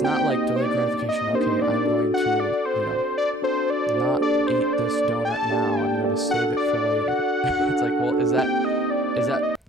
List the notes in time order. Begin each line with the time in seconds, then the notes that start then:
0.02 A#3 C4 D#4 G4 C5 G5
0.30 D#5
0.56 D5
1.09 D#5
1.33 A#3 C4 D4 G4 A#4 C5
1.40 D#4
1.62 D5
1.85 D4 F#4 A4
2.14 F#5
2.40 D5
2.65 C5
3.18 D5
3.42 D4 F#4 A4 C5
3.70 D5
3.94 D4 F#4 C5
4.20 A#3 D4 G4 A4 D5
4.47 C5
4.73 D5
5.25 A5
5.51 A#3 D4 G4 A4 D5
5.79 G5
6.03 A#3 D4 G4 A4 D5
6.29 D4 F#4 A4 F#5
6.57 D5
7.08 F#5
7.59 D4 F#4 A4
8.11 D4 F#4 A4
8.37 A#3 C4 D#4 G4 C5 G5
8.64 D#5
8.90 D5
9.43 D#5